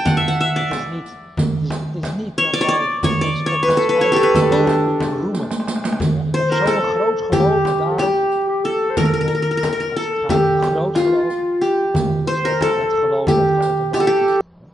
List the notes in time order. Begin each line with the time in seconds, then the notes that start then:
Already playing: G5 A5
0.05 F#5, riq, darbuka dum, frame drum
0.17 E5
0.28 F#5
0.39 E5, darbuka ka
0.56 D5
0.71 riq, darbuka tek, frame drum
1.06 riq
1.37 riq, frame drum, darbuka dum
1.70 riq, darbuka tek, frame drum
2.03 riq, darbuka tek, frame drum
2.38 C#5, riq
2.54 D5
2.61 C#5
2.69 D5
3.03 C#5, riq, frame drum, darbuka dum
3.21 D5
3.37 riq, darbuka ka
3.46 C#5
3.63 B4
3.69 riq, darbuka tek, frame drum
3.77 A4
3.89 B4
4.01 C#5, riq
4.12 G4 A4
4.16 A4
4.23 B4
4.35 A4, riq, frame drum, darbuka dum
4.52 D4
4.67 riq, darbuka tek, frame drum
5.01 riq, darbuka tek, frame drum
5.35 riq, darbuka tek
5.43 darbuka ka
5.51 riq, darbuka tek
5.60 darbuka ka
5.68 riq, darbuka tek
5.76 darbuka ka
5.84 riq, darbuka tek
5.92 darbuka ka
6.00 riq, frame drum, darbuka dum
6.34 C5, riq, darbuka ka
6.50 A#4
6.66 A4, riq, darbuka tek, frame drum
7.32 G4, riq, frame drum, darbuka dum
7.65 riq, darbuka tek, frame drum
7.90 A4
7.98 G4, riq, darbuka tek, frame drum
8.31 riq, darbuka ka
8.49 G4
8.64 A4, riq, darbuka ka
8.90 C5
8.97 A#4, riq, frame drum, darbuka dum
9.05 A#4
9.14 A#4
9.21 A#4
9.28 A#4, riq
9.35 A#4
9.42 A#4
9.51 A#4
9.57 A#4
9.63 A#4, riq, darbuka tek, frame drum
9.73 A#4
9.80 A#4
9.96 A4
10.29 G4, riq, frame drum, darbuka dum
10.62 riq, darbuka tek, frame drum
10.95 F4, riq, darbuka tek, frame drum
11.29 riq, darbuka ka
11.61 G4, riq, darbuka ka
11.94 riq, darbuka dum, frame drum
12.27 C5, riq
12.45 A#4
12.61 A4, riq, darbuka tek, frame drum
13.27 G4, riq, frame drum, darbuka dum
13.61 riq, darbuka tek
13.93 G4, riq, darbuka tek, frame drum
14.00 A4
14.07 G4
14.28 riq, darbuka ka